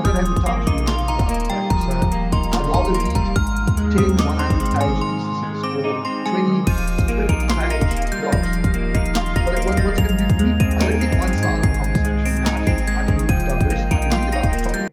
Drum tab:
CC |--------------------------------|--------------------------------|--------------------------------|--------------------------------|
HH |x-x-x-x-x---x-x-x-x-x-x-xxxxx---|x-x-x-x-x---x-x-x-x-x-x-xxxxx---|x-x-x-x-x---x-x-x-x-x-x-xxxxx---|--------------------------------|
CP |----------------x---------------|----------------x---------------|----------------x---------------|--------------------------------|
SD |----------------o---------------|----------------o---------------|----------------o---------------|--------------------------------|
BD |o-----o-----o---------o---------|o-----o-----o-------o-------o---|o-----o-----o---------o---------|--------------------------------|

CC |x-------------------------------|--------------------------------|--------------------------------|--------------------------------|
HH |x-x-x-x-x---x-x-x-x-x-x-xxxxx---|x-x-x-x-x---x-x-x-x-x-x-xxxxx---|x-x-x-x-x---x-x-x-x-x-x-xxxxx---|x-x-x-x-x---o-x-x-x-x-x-x---x-x-|
CP |----------------x---------------|----------------x---------------|----------------x---------------|----------------x---------------|
SD |----------------o---------------|----------------o---------------|----------------o---------------|----------------o---------------|
BD |o-----o-----o---------o---------|o-----o-----o-------o-------o---|o-----o-----o---------o---------|o-----o-------------o-------o---|

CC |--------------------------------|
HH |x-x-x-x-x---x-x-x-x-x-x-xxxxx---|
CP |----------------x---------------|
SD |----------------o---------------|
BD |o-----o-----o---------o---------|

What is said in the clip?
don't have the time to read a book of a thousand pages, so I'd rather read 10 100 page theses or 20 50 page blogs what, what, what's it going to do for me? I don't get one side of the conversation. Now I can I can read diverse. I can read about the topic